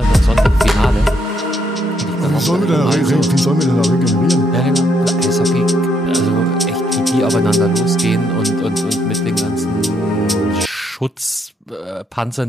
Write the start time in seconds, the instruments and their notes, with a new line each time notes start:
Already playing: sub bass F1, ambient pad G#3 D#4 A#4 A#5
0.15 kick, shaker
0.38 low woodblock, shaker
0.46 kick, cross-stick
0.61 cross-stick, low woodblock, shaker
0.69 cross-stick, clap
0.84 kick, cross-stick
1.07 cross-stick, low woodblock, shaker
1.15 ambient pad F3
1.29 ambient pad C4 G4 G#4
1.38 shaker
1.53 shaker
1.76 shaker
1.99 shaker
2.45 shaker
2.91 shaker
3.23 shaker
3.38 shaker
3.61 shaker
3.84 shaker
4.07 shaker
4.30 shaker
4.76 shaker
5.07 shaker
5.22 shaker
5.45 shaker
5.69 shaker
6.15 shaker
6.61 shaker
6.92 shaker
7.07 shaker
7.30 shaker
7.53 shaker
7.76 shaker
7.99 shaker
8.45 shaker
8.53 ambient pad F2
8.72 ambient pad D#4
8.77 shaker
8.84 ambient pad G#3
8.91 shaker
9.14 shaker
9.38 shaker
9.50 ambient pad A#4
9.69 ambient pad A#5
9.84 shaker
10.30 shaker
10.61 shaker